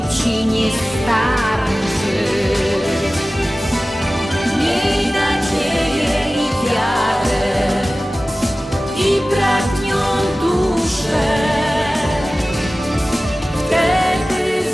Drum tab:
CC |--------|--------|--------|x-------|
HH |xxxoxxxo|xxxoxxxo|xxxx----|xxxxxxxo|
SD |--o---o-|--o---o-|--o-o---|--o---o-|
BD |o--ooo--|o--oo---|o--oo---|oo-oo---|

CC |--------|--------|
HH |xxxxxxxo|xxxxxxxo|
SD |--o---o-|--o---o-|
BD |o--ooo--|oo-oo---|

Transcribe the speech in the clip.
ci nie starczy. Miej nadzieję i wiarę i bratnią duszę. Wtedy